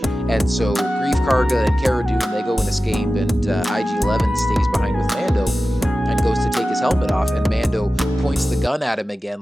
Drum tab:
HH |x-x-x-x-x-x-x-o-|x-x-x-x-x-x-x-o-|x-x-x-x-x-x-x-o-|
CP |----x-------x---|----x-------x---|----x-------x---|
BD |o-o---oo-oo-----|--o----o-oo--o--|o-o---oo-oo-----|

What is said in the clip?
And so Greef Karga and Cara Dune, they go and escape, and uh, IG-11 stays behind with Mando and goes to take his helmet off, and Mando points the gun at him again